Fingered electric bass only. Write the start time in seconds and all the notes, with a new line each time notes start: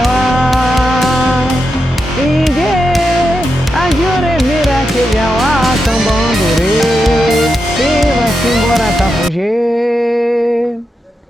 0.05 G1
0.28 F1
0.53 A#1
0.77 A#1
1.02 F1
1.25 F1
1.50 F1
1.74 F1
1.98 F1
2.23 F1
2.47 C2
2.71 F1
2.95 A#1
3.19 F1
3.44 F1
3.67 F1
3.92 G1
4.16 F1
4.40 A#1
4.64 A#1
5.12 F1
5.85 G1
6.10 G1
6.33 G1
6.57 D#2
6.82 D#2
7.06 D#2
7.31 D#2
7.54 F1
7.79 F1
8.03 F1
8.27 F1
8.52 F1
8.76 F1
8.99 F1
9.23 F1